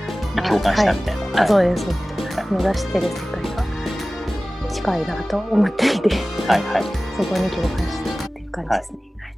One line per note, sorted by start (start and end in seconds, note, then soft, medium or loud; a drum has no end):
0.00 0.16 G#1 medium
0.00 0.18 G#3 medium
0.00 0.22 D#5 medium
0.00 0.20 A#5 medium
0.00 0.22 C6 medium
0.08 0.17 A#3 medium
0.08 0.17 C4 medium
0.08 0.17 D#4 medium
0.08 0.17 G#4 medium
0.08 0.23 C5 medium
0.08 snare loud
0.08 ride soft
0.08 tambourine medium
0.22 0.58 G1 loud
0.22 0.88 G2 medium
0.22 1.03 D4 medium
0.22 0.64 F4 medium
0.22 1.06 G4 medium
0.22 0.50 B4 loud
0.22 1.06 F5 medium
0.22 1.06 B5 medium
0.22 2.72 D6 medium
0.22 kick loud
0.22 ride medium
0.22 tambourine medium
0.50 0.59 B3 medium
0.50 0.59 D4 medium
0.50 0.59 F4 medium
0.50 0.59 G4 medium
0.50 0.64 D5 loud
0.50 snare loud
0.50 ride medium
0.50 tambourine medium
0.64 1.00 B1 medium
0.64 1.04 F4 medium
0.64 1.04 B4 medium
0.64 1.04 D5 loud
0.64 clap loud
0.64 ride medium
0.64 tambourine loud
0.92 1.01 B3 medium
0.92 1.01 D4 medium
0.92 1.01 F4 medium
0.92 1.01 G4 medium
0.92 kick loud
0.92 snare loud
0.92 ride medium
0.92 tambourine soft
1.05 1.42 C2 medium
1.05 1.72 C3 medium
1.05 1.76 D#4 medium
1.05 1.87 G4 medium
1.05 4.39 A#4 medium
1.05 1.46 C5 loud
1.05 2.72 D5 medium
1.05 4.38 C6 medium
1.05 kick loud
1.05 ride medium
1.05 tambourine medium
1.34 1.43 C4 medium
1.34 1.43 D4 medium
1.34 1.43 D#4 medium
1.34 1.43 A#4 medium
1.34 snare loud
1.34 ride medium
1.34 tambourine medium
1.48 1.84 A#1 medium
1.48 clap medium
1.48 ride medium
1.48 tambourine medium
1.75 1.85 C4 medium
1.75 1.85 D4 medium
1.75 2.57 D4 medium
1.75 1.85 D#4 medium
1.75 2.57 D#4 medium
1.75 1.85 G4 medium
1.75 2.15 A#4 medium
1.75 snare loud
1.75 ride soft
1.75 tambourine medium
1.90 2.26 G1 medium
1.90 kick loud
1.90 ride medium
1.90 tambourine medium
2.18 2.27 C4 medium
2.18 2.27 D4 medium
2.18 2.27 D#4 medium
2.18 2.27 C5 medium
2.18 snare loud
2.18 ride medium
2.18 tambourine medium
2.32 2.68 A1 medium
2.32 clap loud
2.32 ride medium
2.32 tambourine loud
2.59 2.69 C4 medium
2.59 2.69 D4 medium
2.59 2.69 D#4 medium
2.59 2.69 A#4 medium
2.59 kick loud
2.59 snare loud
2.59 ride medium
2.59 tambourine soft
2.73 3.10 A#1 loud
2.73 3.40 A#2 medium
2.73 3.55 D#4 medium
2.73 3.55 G#4 medium
2.73 3.40 C5 loud
2.73 4.40 G#5 medium
2.73 4.40 D#6 medium
2.73 kick loud
2.73 ride medium
2.73 tambourine medium
3.01 3.11 C4 medium
3.01 3.11 D#4 medium
3.01 3.11 G#4 medium
3.01 3.11 A#4 medium
3.01 snare loud
3.01 ride medium
3.01 tambourine medium
3.16 3.52 C2 loud
3.16 clap medium
3.16 ride medium
3.16 tambourine medium
3.44 3.53 C4 loud
3.44 3.53 D#4 medium
3.44 3.53 G#4 medium
3.44 3.53 A#4 loud
3.44 snare loud
3.44 ride soft
3.44 tambourine medium
3.58 3.94 D#2 medium
3.58 4.39 D#4 medium
3.58 4.39 F4 medium
3.58 4.24 A#4 loud
3.58 kick loud
3.58 ride medium
3.58 tambourine medium
3.86 3.95 C4 medium
3.86 3.95 D#4 medium
3.86 3.95 G#4 medium
3.86 3.95 A#4 medium
3.86 snare loud
3.86 ride medium
3.86 tambourine soft
4.00 4.36 D2 medium
4.00 clap loud
4.00 ride medium
4.00 tambourine loud
4.28 4.37 C4 medium
4.28 4.37 D#4 medium
4.28 4.37 G#4 medium
4.28 4.43 G#4 medium
4.28 4.37 A#4 medium
4.28 kick loud
4.28 snare loud
4.28 ride medium
4.28 tambourine soft
4.42 5.08 D#3 medium
4.42 5.65 A#3 medium
4.42 5.65 D4 medium
4.42 6.08 G4 medium
4.42 5.69 G4 loud
4.42 6.08 F5 medium
4.42 6.08 D6 medium
4.42 6.08 D#6 medium
4.70 4.79 D4 medium
4.70 4.79 D#4 medium
4.70 4.79 F4 medium
4.70 4.80 G4 medium
5.12 5.21 D4 medium
5.12 5.21 D#4 medium
5.12 5.22 F4 medium
5.12 5.22 G4 loud
5.54 5.63 D4 medium
5.54 5.63 D#4 medium
5.54 5.63 F4 medium
5.54 5.63 A#4 loud
5.97 6.05 D4 medium
5.97 6.06 D#4 medium
5.97 6.06 F4 medium
5.97 6.06 A#4 medium
6.11 6.46 A#1 loud
6.11 6.77 A#2 medium
6.11 6.91 F4 medium
6.11 6.91 G#4 medium
6.11 7.77 A#4 medium
6.11 6.90 C5 loud
6.11 7.77 G#5 medium
6.11 8.28 C6 medium
6.11 7.77 D6 medium
6.11 kick loud
6.11 crash loud
6.11 tambourine medium
6.38 6.47 C4 medium
6.38 6.47 D4 medium
6.38 6.47 F4 medium
6.38 6.47 G#4 medium
6.38 6.48 A#4 medium
6.38 snare loud
6.38 ride medium
6.38 tambourine medium
6.52 6.88 C2 loud
6.52 clap loud
6.52 ride medium
6.52 tambourine medium
6.80 6.89 C4 medium
6.80 6.89 D4 medium
6.80 6.89 F4 medium
6.80 6.89 G#4 medium
6.80 6.90 C5 loud
6.80 snare loud
6.80 ride soft
6.80 tambourine medium
6.94 7.30 D2 medium
6.94 7.74 D4 medium
6.94 7.74 F4 medium
6.94 7.78 A#4 loud
6.94 kick loud
6.94 ride medium
6.94 tambourine medium
7.22 7.31 C4 medium
7.22 7.31 D4 medium
7.22 7.31 F4 medium
7.22 7.31 G#4 medium
7.22 7.32 C5 medium
7.22 snare loud
7.22 ride medium
7.22 tambourine medium
7.36 7.72 D2 medium
7.36 clap loud
7.36 ride medium
7.36 tambourine loud
7.63 7.73 C4 medium
7.63 7.73 D4 medium
7.63 7.73 F4 medium
7.63 7.73 G#4 medium
7.63 7.73 A#4 medium
7.63 kick loud
7.63 snare loud
7.63 ride medium
7.63 tambourine soft
7.78 8.14 D#2 loud
7.78 8.28 D#3 medium
7.78 8.28 A#3 medium
7.78 8.28 C#4 medium
7.78 8.28 G4 medium
7.78 8.04 G4 loud
7.78 8.28 F5 medium
7.78 8.28 C#6 medium
7.78 kick loud
7.78 ride medium
7.78 tambourine medium
8.05 8.15 C#4 medium
8.05 8.15 D#4 medium
8.05 8.15 F4 medium
8.05 8.15 G4 medium
8.05 8.19 G4 loud
8.05 8.15 C5 medium
8.05 snare loud
8.05 ride medium
8.05 tambourine medium
8.20 8.28 C2 loud
8.20 8.28 G4 loud
8.20 clap loud
8.20 ride medium
8.20 tambourine medium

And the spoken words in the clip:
に共感したみたいな。あ、そうです、そうです。ははいい。目指してる世界が近いなと思っていて、はいはい。そこに共感したっていう感じですね。